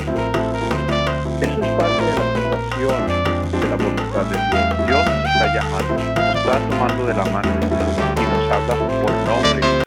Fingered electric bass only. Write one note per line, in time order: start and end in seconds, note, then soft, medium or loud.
0.00 0.10 D2 medium
0.16 0.67 A1 medium
0.70 1.56 D2 medium
1.61 1.95 A1 medium
1.98 2.15 A1 medium
2.16 3.01 A#1 medium
3.07 3.58 F2 medium
3.61 4.47 A1 medium
4.52 4.86 E2 medium
4.88 5.06 E2 medium
5.07 5.92 D2 medium
5.97 6.48 A1 medium
6.52 7.38 A1 medium
7.43 7.77 E2 medium
7.80 7.97 E2 medium
7.98 8.84 D2 loud
8.89 9.40 A1 medium
9.44 9.84 D2 medium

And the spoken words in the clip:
Dios. Eso es parte de la aceptación de la voluntad de Dios. Dios nos está llamando, nos está tomando de la mano y, y nos habla por nombre y nos